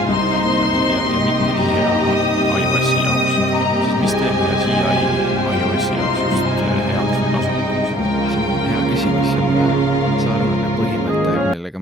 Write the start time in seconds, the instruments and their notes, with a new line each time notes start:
Already playing: felt piano G#2 G#3 A#3
0.08 felt piano C2, cello section C3, viola section G3 D#4, violin section D#4 C5 C6
0.41 felt piano A#3
0.57 viola section G3
0.73 felt piano C4
1.05 felt piano A#3, viola section D#4, violin section G4 D#5
1.40 felt piano G2
1.58 violin section A#5
1.74 felt piano A#3
2.07 felt piano G2, violin section D#6
2.41 felt piano A#3
2.73 felt piano C4
3.05 felt piano A#3, viola section C4, violin section G4 D#5
3.38 felt piano G2
3.54 violin section A#5
3.70 felt piano A#3
4.02 felt piano C2, cello section C3, viola section G#3 C4, violin section D#5 G#5
4.35 felt piano G#3
4.52 viola section G3
4.67 felt piano A#3
4.99 felt piano G#3, viola section F4, violin section C5
5.32 felt piano G2
5.50 violin section G5
5.65 felt piano G#3
5.98 felt piano C2, viola section G3, violin section D#4 C5 C6
6.31 felt piano G2
6.48 violin section G#5
6.65 felt piano G#2
6.98 felt piano G#3, viola section D#4, violin section D#4 D#5
7.32 felt piano G2
7.48 violin section D#4 G5
7.65 felt piano G#3
7.99 felt piano C#2, cello section C#3, viola section F3 C#4, violin section F4 A#4 G5
8.34 felt piano G#3
8.69 felt piano A#3
9.03 felt piano G#3, violin section F5
9.37 felt piano G#2
9.71 felt piano G#3
10.06 felt piano G#2
10.40 felt piano G#3
10.74 felt piano A#3
11.08 cello section D#3, felt piano G#3, violin section G#4, flute G#4, cor anglais D#5
11.34 cello section F3, violin section G#4, flute C#5, cor anglais F5
11.42 felt piano G#2